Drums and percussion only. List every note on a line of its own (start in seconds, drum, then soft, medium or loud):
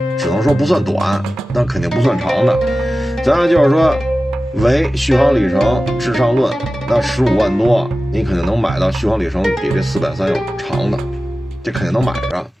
0.10 riq soft
0.23 riq soft
0.23 darbuka tek medium
0.36 riq soft
0.36 darbuka ka soft
0.48 riq medium
0.48 darbuka dum medium
0.74 riq soft
0.74 darbuka tek medium
1.00 riq medium
1.00 darbuka tek medium
1.12 riq medium
1.12 darbuka ka medium
1.24 riq medium
1.24 darbuka tek medium
1.37 riq medium
1.37 darbuka ka medium
1.50 darbuka dum medium
1.77 darbuka dum medium
2.02 darbuka ka soft
2.27 darbuka tek medium
2.41 darbuka ka soft
2.54 darbuka dum medium
2.79 darbuka tek medium
3.56 darbuka dum medium
3.82 darbuka dum medium
4.08 darbuka ka soft
4.33 darbuka tek medium
4.46 darbuka ka soft
4.59 darbuka dum medium
4.84 darbuka tek medium
5.61 darbuka dum medium
5.86 darbuka dum medium
6.11 darbuka ka soft
6.37 darbuka tek medium
6.50 darbuka ka soft
6.63 darbuka dum medium
6.88 darbuka tek medium
7.65 darbuka dum medium
7.79 darbuka ka soft
7.91 darbuka dum medium
8.17 darbuka ka soft
8.30 darbuka ka soft
8.43 darbuka tek medium
8.56 darbuka ka soft
8.69 darbuka dum medium
8.95 darbuka tek medium
9.33 darbuka ka soft
9.58 darbuka ka soft
9.71 riq medium
9.71 darbuka dum loud
9.84 riq soft
9.96 riq soft
9.96 darbuka dum medium
10.22 darbuka ka soft
10.47 riq soft
10.47 darbuka tek medium
10.60 riq soft
10.60 darbuka ka soft
10.73 riq medium
10.73 darbuka dum medium
10.98 riq soft
10.98 darbuka tek medium
11.51 riq soft
11.75 riq medium
11.75 darbuka dum medium
11.90 riq soft
12.01 riq medium
12.01 darbuka dum medium
12.27 darbuka ka soft